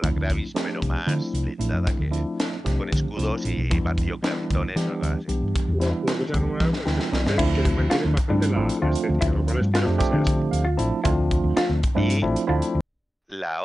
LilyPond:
<<
  \new Staff \with { instrumentName = "Clean electric guitar" } { \time 7/8 \key d \dorian \tempo 4 = 114 r2. r8 | r2. r8 | r2. r8 | r2. r8 |
e'8 r8 f'8 r16 d'8 r8 f'8 r16 | e'8 r8 f'8 r16 d'8 r8 f'8 r16 | e'8 r8 f'8 r16 d'8 r8 f'8 r16 | }
  \new Staff \with { instrumentName = "Tine electric piano" } { \time 7/8 \key d \dorian << { r2. r8 | r2. r8 | r2. r8 | r2 r8 g''8 d''8 |
r2. r8 | r2 r8 f''8 a''8 | r2. r8 | } \\ { <f a c' d' e'>8. r16 <f a c' d' g'>8. r16 <f a c' d' e'>8. r16 <f a c' d' e'>8~ | <f a c' d' e'>16 r16 <f a c' d' e'>8. r16 <f a c' d' g'>8. r16 <f a c' d' e'>8. r16 | <e g b d' e'>8. r16 <e g b d' e'>8. r16 <e g b d' g'>8. r16 <e g b d' g'>8~ | <e g b d' g'>16 r16 <e g b d' e'>8. r16 <e g b d' g'>8. r16 <e g b d' e'>8. r16 |
<f a c' d' e'>4. r16 <f a c' d' e'>8 <f a c' d' e'>8 <f a c' d' f'>8.~ | <f a c' d' f'>4 r16 <f a c' d' g'>16 <f a c' d' g'>4~ <f a c' d' g'>16 r16 <f a c' d' e'>8 | <f a c' d' f'>4. r16 <f a c' d' e'>8 <f a c' d' e'>8 <f a c' d' e'>8. | } >> }
  \new Staff \with { instrumentName = "Fingered electric bass" } { \clef bass \time 7/8 \key d \dorian d,16 d,8 r8. c,16 r16 d16 r16 c,16 r16 a,,16 f,16 | r16 d,8 r8. c,16 r16 d16 r16 c,16 r16 a,,16 b,,16 | e,16 e,8 r8. d,16 r16 e16 r16 d,16 r16 b,,16 g,16 | r16 e,8 r8. d,16 r16 e16 r16 d,16 r16 b,,16 g,16 |
d,8. d,16 r16 d,16 r16 g,8 a,,16 r16 d,16 r16 d,16 | d,8. g,8 f,16 r16 d8. d,8 a,,16 r16 | d,8. d,16 r16 d,16 r16 g,8 a,,16 r16 d,16 r16 d,16 | }
  \new DrumStaff \with { instrumentName = "Drums" } \drummode { \time 7/8 <hh bd>8 <hh bd>8 <hh sn>8 <hh bd>8 hh8 hh8 hh8 | <hh bd>8 hh8 <hh sn>8 <hh bd sn>8 <hh bd>8 hh8 hh8 | <hh bd>8 <hh bd>8 <hh sn>8 <hh bd>8 <hh sn>8 hh8 hh8 | <hh bd>8 <hh sn>8 <hh sn>8 <hh bd>8 <bd sn>16 sn16 sn16 sn16 sn16 sn16 |
<cymc bd>8 <hh bd>8 <hh sn>8 <hh bd>8 hh8 hh8 hh8 | <hh bd>8 hh8 <hh sn>8 <hh bd>8 <hh bd>8 hh8 hh8 | <hh bd>8 <hh bd>8 <hh sn>8 <hh bd>8 hh8 hh8 hh8 | }
>>